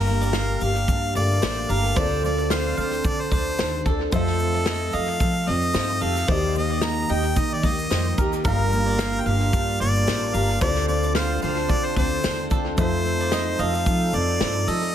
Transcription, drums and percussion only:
0.07 shaker
0.22 shaker
0.33 snare, shaker
0.61 shaker
0.76 shaker
0.88 kick, shaker
1.15 shaker
1.31 shaker
1.42 snare, shaker
1.69 shaker
1.96 kick, shaker
2.24 shaker
2.39 shaker
2.50 snare, shaker
2.77 shaker
2.93 shaker
3.04 kick, shaker
3.32 kick, shaker
3.58 snare, shaker
3.85 kick, shaker
4.12 kick, shaker
4.27 snare
4.39 shaker
4.66 snare, shaker
4.93 shaker
5.20 kick, shaker
5.47 shaker
5.62 shaker
5.74 snare, shaker
6.01 shaker
6.16 shaker
6.28 kick, shaker
6.55 shaker
6.81 snare, shaker
7.09 shaker
7.36 kick, shaker
7.63 kick, shaker
7.79 shaker
7.90 snare, shaker
8.18 kick, shaker
8.33 shaker
8.44 kick, shaker
8.72 shaker
8.99 snare, shaker
9.26 shaker
9.53 kick, shaker
9.80 shaker
9.95 shaker
10.07 snare, shaker
10.34 shaker
10.61 kick, shaker
10.75 snare
10.88 shaker
11.03 shaker
11.15 snare, shaker
11.42 shaker
11.69 kick, shaker
11.96 kick, shaker
12.23 snare, shaker
12.50 kick, shaker
12.77 kick, shaker
13.05 shaker
13.20 shaker
13.32 snare, shaker
13.59 shaker
13.74 shaker
13.86 kick, shaker
14.13 shaker
14.40 snare, shaker
14.68 shaker

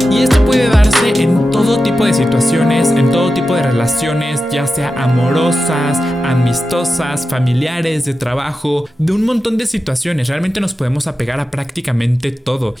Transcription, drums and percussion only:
0.00 closed hi-hat
0.31 kick, clap, closed hi-hat
0.52 closed hi-hat
0.73 kick
0.84 closed hi-hat
0.94 clap
1.15 closed hi-hat

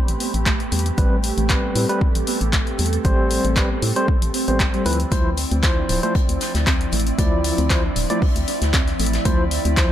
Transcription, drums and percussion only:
0.08 closed hi-hat
0.20 open hi-hat
0.34 closed hi-hat
0.46 kick, clap, closed hi-hat
0.60 closed hi-hat
0.72 open hi-hat
0.79 closed hi-hat
0.86 closed hi-hat
0.98 kick, closed hi-hat
1.24 open hi-hat
1.38 closed hi-hat
1.50 kick, clap, closed hi-hat
1.75 open hi-hat
1.89 closed hi-hat
2.01 kick
2.15 closed hi-hat
2.27 open hi-hat
2.41 closed hi-hat
2.53 kick, clap, closed hi-hat
2.67 closed hi-hat
2.79 open hi-hat
2.86 closed hi-hat
2.93 closed hi-hat
3.05 kick, closed hi-hat
3.31 open hi-hat
3.45 closed hi-hat
3.56 kick, clap, closed hi-hat
3.82 open hi-hat
3.96 closed hi-hat
4.08 kick
4.22 closed hi-hat
4.34 open hi-hat
4.48 closed hi-hat
4.60 kick, clap, closed hi-hat
4.74 closed hi-hat
4.86 open hi-hat
4.93 closed hi-hat
5.00 closed hi-hat
5.12 kick, closed hi-hat
5.37 closed hi-hat, open hi-hat
5.51 closed hi-hat
5.63 kick, snare, clap, closed hi-hat
5.89 closed hi-hat, open hi-hat
6.03 closed hi-hat
6.15 kick, closed hi-hat
6.29 closed hi-hat
6.41 snare, closed hi-hat, open hi-hat
6.55 snare, closed hi-hat
6.67 kick, snare, clap, closed hi-hat
6.81 closed hi-hat
6.92 closed hi-hat, open hi-hat
7.00 closed hi-hat
7.07 closed hi-hat
7.18 kick, closed hi-hat
7.44 closed hi-hat, open hi-hat
7.58 closed hi-hat
7.70 kick, snare, clap, closed hi-hat
7.96 closed hi-hat, open hi-hat
8.10 closed hi-hat
8.22 kick, open hi-hat
8.36 closed hi-hat
8.48 closed hi-hat, open hi-hat
8.62 snare, closed hi-hat
8.73 kick, snare, clap, closed hi-hat
8.88 snare, closed hi-hat
9.00 closed hi-hat, open hi-hat
9.06 closed hi-hat
9.13 snare, closed hi-hat
9.25 kick, closed hi-hat
9.51 closed hi-hat, open hi-hat
9.65 closed hi-hat
9.76 kick, snare, clap, closed hi-hat

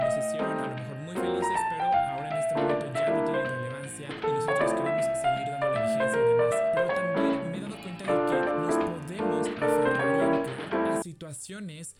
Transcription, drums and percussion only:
0.01 ride
0.39 hi-hat pedal, ride
0.64 ride
0.78 ride
1.16 hi-hat pedal, ride
1.41 ride
1.54 ride
1.92 hi-hat pedal, ride
2.18 ride
2.30 ride
2.56 snare
2.69 hi-hat pedal, ride
2.94 snare, ride
3.07 ride
3.45 hi-hat pedal, ride
3.70 ride
3.84 ride
4.09 snare
4.22 hi-hat pedal, ride
4.47 ride
4.60 ride
4.86 kick
4.98 hi-hat pedal, ride
5.24 ride
5.37 ride
5.76 hi-hat pedal, ride
6.01 ride
6.13 ride
6.52 hi-hat pedal, ride
6.77 ride
6.90 ride
7.15 snare
7.28 snare, hi-hat pedal
7.41 high tom
7.54 high tom
7.67 kick, crash
8.05 hi-hat pedal, ride
8.30 ride
8.43 ride
8.81 hi-hat pedal, ride
9.19 ride
9.44 snare
9.57 hi-hat pedal, ride
9.82 ride
9.94 ride
10.33 hi-hat pedal, ride
10.46 snare
10.58 snare, ride
10.71 ride

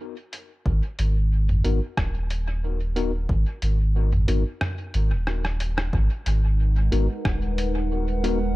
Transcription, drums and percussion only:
0.33 closed hi-hat
0.66 kick
0.99 closed hi-hat
1.49 mid tom
1.65 closed hi-hat
1.97 kick, cross-stick
2.30 closed hi-hat
2.96 closed hi-hat
3.29 kick
3.62 closed hi-hat
4.13 mid tom
4.28 closed hi-hat
4.61 cross-stick, mid tom
4.94 closed hi-hat
5.27 cross-stick
5.45 cross-stick
5.60 closed hi-hat
5.78 cross-stick
5.93 kick
6.26 closed hi-hat
6.92 closed hi-hat
7.25 kick, cross-stick
7.58 closed hi-hat
8.24 closed hi-hat

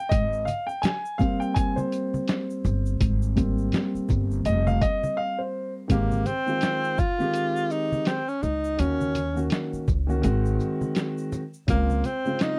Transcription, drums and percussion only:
0.11 kick, closed hi-hat, shaker
0.33 shaker
0.47 closed hi-hat, high conga, shaker
0.69 shaker
0.83 snare, closed hi-hat, high conga, low conga, shaker
1.05 shaker
1.19 kick, low conga, shaker
1.42 shaker
1.56 kick, closed hi-hat, shaker
1.78 high conga, shaker
1.92 closed hi-hat, shaker
2.14 high conga, shaker
2.28 snare, closed hi-hat, shaker
2.50 shaker
2.65 low conga, shaker
2.86 shaker
3.01 kick, closed hi-hat, shaker
3.22 shaker
3.37 kick, closed hi-hat, high conga, shaker
3.58 shaker
3.72 snare, closed hi-hat, high conga, low conga, shaker
3.95 shaker
4.09 kick, low conga, shaker
4.31 shaker
4.45 closed hi-hat, shaker
4.67 high conga, shaker
4.82 kick, closed hi-hat, shaker
5.04 high conga, shaker
5.90 kick, closed hi-hat, shaker
6.11 high conga, shaker
6.26 closed hi-hat, high conga, shaker
6.47 shaker
6.61 snare, closed hi-hat, shaker
6.84 shaker
6.98 kick, low conga, shaker
7.20 shaker
7.33 closed hi-hat, shaker
7.56 shaker
7.70 shaker
7.92 high conga, shaker
8.05 snare, closed hi-hat, shaker
8.28 shaker
8.43 low conga, shaker
8.64 shaker
8.79 closed hi-hat, shaker
9.01 high conga, shaker
9.15 closed hi-hat, high conga, shaker
9.37 shaker
9.50 snare, closed hi-hat, shaker
9.73 shaker
9.88 kick, low conga, shaker
10.09 shaker
10.23 closed hi-hat, shaker
10.45 shaker
10.60 shaker
10.81 high conga, shaker
10.95 snare, closed hi-hat, shaker
11.18 shaker
11.32 low conga, shaker
11.54 shaker
11.68 kick, closed hi-hat, shaker
11.90 high conga, shaker
12.04 closed hi-hat, high conga, shaker
12.26 shaker
12.39 snare, closed hi-hat, shaker

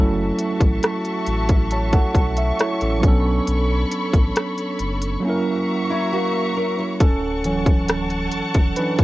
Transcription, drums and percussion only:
0.39 closed hi-hat
0.61 kick, closed hi-hat
0.83 cross-stick, closed hi-hat
1.05 closed hi-hat
1.26 closed hi-hat
1.49 kick, closed hi-hat
1.71 closed hi-hat
1.93 kick, closed hi-hat
2.15 kick, closed hi-hat
2.37 closed hi-hat
2.59 cross-stick, closed hi-hat
2.81 closed hi-hat
3.03 kick, closed hi-hat
3.47 closed hi-hat
3.91 closed hi-hat
4.13 kick, closed hi-hat
4.36 cross-stick, closed hi-hat
4.58 closed hi-hat
4.79 closed hi-hat
5.02 closed hi-hat
7.00 kick, closed hi-hat
7.44 closed hi-hat
7.66 kick, closed hi-hat
7.89 cross-stick, closed hi-hat
8.10 closed hi-hat
8.32 closed hi-hat
8.55 kick, closed hi-hat
8.76 closed hi-hat
8.99 kick, closed hi-hat

